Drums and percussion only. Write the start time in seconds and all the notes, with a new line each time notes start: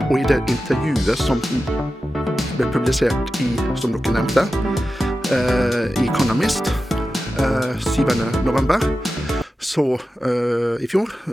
0.01 mid tom
0.24 kick
0.48 snare
0.72 mid tom
0.96 kick, crash
1.20 kick
1.44 snare
1.67 kick
2.27 mid tom
2.39 snare
2.51 mid tom
2.86 kick, closed hi-hat
3.10 kick, closed hi-hat
3.34 snare, closed hi-hat
3.58 kick, closed hi-hat
3.81 closed hi-hat
4.05 kick, closed hi-hat
4.17 mid tom
4.29 snare, closed hi-hat
4.41 mid tom
4.53 kick, closed hi-hat
4.77 kick, closed hi-hat
5.01 kick, closed hi-hat
5.24 snare, closed hi-hat
5.48 kick, closed hi-hat
5.72 closed hi-hat
5.96 closed hi-hat
6.08 mid tom
6.19 snare, closed hi-hat
6.31 mid tom
6.43 closed hi-hat
6.67 kick, closed hi-hat
6.91 kick, closed hi-hat, mid tom
7.15 snare, closed hi-hat
7.39 kick, closed hi-hat
7.62 closed hi-hat
7.86 kick, closed hi-hat
7.98 mid tom
8.10 snare, closed hi-hat
8.22 mid tom
8.34 kick, closed hi-hat
8.58 kick, closed hi-hat
8.81 kick, closed hi-hat
9.05 snare, closed hi-hat
9.29 kick, closed hi-hat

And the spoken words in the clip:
Og i det intervjuet som ble publisert i, som dere nevnte, mm. uh, i Economist eh, 7.11. Så uh, i fjor